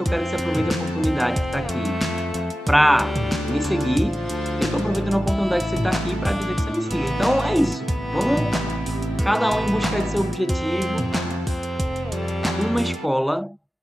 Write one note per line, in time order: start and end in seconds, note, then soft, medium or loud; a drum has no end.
0.00 5.24 A4 medium
0.06 0.35 F2 loud
0.06 2.64 C4 medium
0.06 0.91 C4 loud
0.06 2.64 F4 medium
0.06 kick loud
0.06 closed hi-hat medium
0.38 0.68 F2 medium
0.38 closed hi-hat medium
0.55 closed hi-hat medium
0.55 mid tom medium
0.71 1.00 F2 loud
0.71 snare loud
0.71 closed hi-hat medium
0.87 closed hi-hat soft
1.04 1.33 F2 medium
1.04 1.71 C4 loud
1.04 kick loud
1.04 closed hi-hat medium
1.20 closed hi-hat medium
1.36 1.66 F1 loud
1.36 kick loud
1.36 closed hi-hat medium
1.53 closed hi-hat soft
1.69 1.98 F2 loud
1.69 2.54 A3 loud
1.69 closed hi-hat medium
1.85 closed hi-hat medium
2.01 2.31 F2 medium
2.01 snare loud
2.01 closed hi-hat medium
2.18 closed hi-hat soft
2.34 2.49 F2 medium
2.34 closed hi-hat medium
2.50 closed hi-hat medium
2.67 2.96 D2 loud
2.67 5.25 D3 medium
2.67 3.84 G3 loud
2.67 5.25 D4 medium
2.67 5.25 F4 medium
2.67 5.25 A5 loud
2.67 kick loud
2.67 closed hi-hat medium
2.99 3.29 D2 medium
2.99 closed hi-hat medium
3.16 closed hi-hat medium
3.16 mid tom medium
3.32 3.61 D2 loud
3.32 snare loud
3.32 closed hi-hat medium
3.48 closed hi-hat soft
3.64 3.94 D2 medium
3.64 closed hi-hat medium
3.81 closed hi-hat medium
3.97 4.26 A1 loud
3.97 5.15 F3 loud
3.97 kick loud
3.97 closed hi-hat medium
4.13 closed hi-hat soft
4.29 4.59 D2 loud
4.29 closed hi-hat medium
4.46 closed hi-hat medium
4.62 4.92 A1 medium
4.62 snare loud
4.62 closed hi-hat medium
4.78 closed hi-hat soft
4.95 5.24 A1 medium
4.95 closed hi-hat medium
5.11 closed hi-hat medium
5.27 5.57 A1 loud
5.27 13.06 C3 medium
5.27 6.12 E4 loud
5.27 10.45 E4 medium
5.27 7.86 A4 medium
5.27 kick loud
5.27 closed hi-hat medium
5.60 5.89 A1 medium
5.60 closed hi-hat medium
5.76 closed hi-hat medium
5.76 mid tom loud
5.93 6.22 A1 loud
5.93 snare loud
5.93 clap medium
5.93 closed hi-hat medium
6.09 closed hi-hat soft
6.25 6.55 A1 medium
6.25 6.79 D4 medium
6.25 kick loud
6.25 open hi-hat medium
6.42 closed hi-hat soft
6.58 6.87 A2 loud
6.58 kick loud
6.58 closed hi-hat medium
6.74 closed hi-hat soft
6.90 7.20 A1 loud
6.90 7.75 B3 loud
6.90 closed hi-hat medium
7.07 closed hi-hat soft
7.23 snare loud
7.23 clap medium
7.23 closed hi-hat medium
7.40 closed hi-hat soft
7.56 7.71 A1 medium
7.56 open hi-hat medium
7.72 closed hi-hat medium
7.88 8.18 A1 loud
7.88 9.06 B3 loud
7.88 10.47 G4 medium
7.88 kick loud
7.88 closed hi-hat medium
8.21 8.50 A1 medium
8.21 closed hi-hat medium
8.37 closed hi-hat medium
8.37 mid tom loud
8.53 8.83 A1 loud
8.53 snare loud
8.53 clap medium
8.53 closed hi-hat medium
8.70 closed hi-hat soft
8.86 9.16 A1 medium
8.86 open hi-hat medium
9.02 closed hi-hat soft
9.19 9.48 A2 loud
9.19 10.36 B3 loud
9.19 kick loud
9.19 closed hi-hat medium
9.35 closed hi-hat soft
9.51 9.81 A1 loud
9.51 closed hi-hat medium
9.68 closed hi-hat medium
9.84 10.13 A1 medium
9.84 snare loud
9.84 clap loud
9.84 closed hi-hat medium
10.00 closed hi-hat soft
10.17 10.31 A1 medium
10.17 open hi-hat medium
10.33 closed hi-hat medium
10.49 10.79 F2 loud
10.49 11.34 C4 loud
10.49 13.06 F4 medium
10.49 13.06 A4 loud
10.49 kick loud
10.49 closed hi-hat medium
10.82 11.11 F2 medium
10.82 closed hi-hat medium
10.98 closed hi-hat medium
10.98 mid tom loud
11.14 11.44 F2 loud
11.14 snare loud
11.14 clap loud
11.14 closed hi-hat medium
11.31 closed hi-hat soft
11.47 11.76 F2 medium
11.47 12.13 C4 medium
11.47 kick loud
11.47 open hi-hat medium
11.63 closed hi-hat medium
11.80 12.09 F1 loud
11.80 kick loud
11.80 closed hi-hat medium
11.96 closed hi-hat soft
12.12 12.42 F2 loud
12.12 12.97 G3 loud
12.12 closed hi-hat medium
12.28 closed hi-hat soft
12.45 12.74 F2 medium
12.45 snare loud
12.45 clap loud
12.45 closed hi-hat medium
12.61 closed hi-hat soft
12.77 12.92 F2 medium
12.77 open hi-hat medium
12.94 closed hi-hat medium